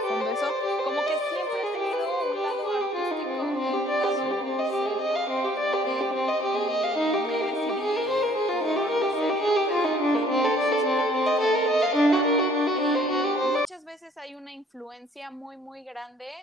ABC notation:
X:1
M:12/8
L:1/16
Q:3/8=70
K:Cm
V:1 name="Violin"
G c d c G c d e d c B A G =B c B G B A G F E C D | C G d G C G C e G A e f C G d G C G C e G A e f | E G B G E G A B c B A F E G B G E G A G F E D B, | [K:Dphr] C A d A C A C e A B e f D ^F B F D F D c F G c d |]